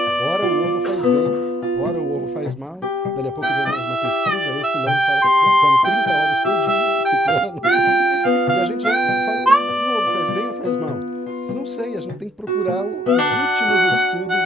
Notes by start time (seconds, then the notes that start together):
Already playing: B3 D5
0.06 G2
0.42 F4
0.64 G3
1.03 B3
1.25 D3
1.62 F4
1.85 G3
2.46 C3
2.82 G4
3.05 G3
3.42 E4 G5
3.66 G3 E5
4.04 G4
4.26 G3
4.33 D5
4.64 E5
4.86 C3 G5
5.24 G4 C6
5.46 G3
5.83 E4 G5
6.06 G3 G5
6.45 G4 E5
6.67 G3 E5
7.05 G5
7.28 G2 F5
7.64 F4 G5
7.87 G3
8.25 B3 F5
8.47 D3 F5
8.85 F4 G5
9.08 G3
9.46 D5
9.68 G2
10.07 F4
10.28 G3
10.65 B3
10.88 D3
11.26 F4
11.49 G3
12.09 D3
12.47 F#4
12.68 A3
13.06 B3 F#5
13.18 D4
13.30 A2
13.68 F#4
13.91 A3
14.30 F#5